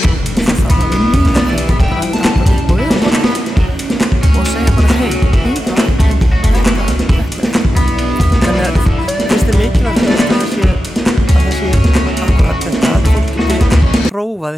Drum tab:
RD |x---x---x---x---x---x---x---x---|x---x---x---x---x---xxxxx-x-x---|x---x---x---x---x---x---x---x---|x---x---x---x---x---x---x---x---|
HH |x---x-x-x---x-x-x---x-x-x---x-x-|x---x-x-x---x-x-x---x-x-x---x-x-|x---x-x-x---x-x-x---x-x-x---x-x-|x---x-x-x---x-x-x---x-x-x---x-x-|
CP |--------x---------------x-------|--------x---------------x-------|--------x---------------x-------|--------x---------------x-------|
SD |------o-o-------------o-o-o-----|------o-o-----------ooooo-o-o-o-|------o-o-------------o-o-o-----|------o-o-------------o-o---o-o-|
BD |o---------o---------o---------o-|o---------o-o---o---------------|o---------o---------o---------o-|o---------o-o---o---------------|

RD |x---x---x---x---x---x---x---x---|x---x---x---x---x---xxxxx-x-x---|x---x---x---x---x---x---x---x---|x---x---x---x---x---x---x---x-x-|
HH |x---x-x-x---x-x-x---x-x-x---x-x-|x---x-x-x---x-x-x---x-x-x---x-x-|x---x-x-x---x-x-x---x-x-x---x-x-|x---x-x-x---x-x-x---x-x-x---x-x-|
CP |--------x---------------x-------|--------x---------------x-------|--------x---------------x-------|--------x---------------x-------|
SD |------o-o-------------o-o-o-----|------o-o-----------ooooo-o-o-o-|------o-o-------------o-o-o-----|------o-o---------o---o-o---o-o-|
BD |o---------o---------o---------o-|o---------o-o---o---------------|o---------o---------o---------o-|o---------o-o-------------o-----|